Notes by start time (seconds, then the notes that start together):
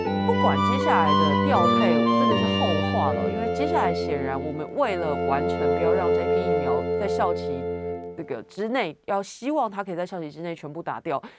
0.05 G2 B4 G5
0.31 B5
0.55 D6
0.80 G2 B4 B5
1.05 C6
1.30 B5
1.53 A#2 D5 D6
1.79 A#5
2.05 C6
2.31 G2 D5 A#5
2.82 G5
3.10 F2 A4 F5
4.83 F2 A4 F5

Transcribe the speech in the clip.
不管接下来的调配，这个是后话了。因为接下来显然，我们为了完成不要让这批疫苗在校期这个之内，要希望它可以在效期之内全部打掉，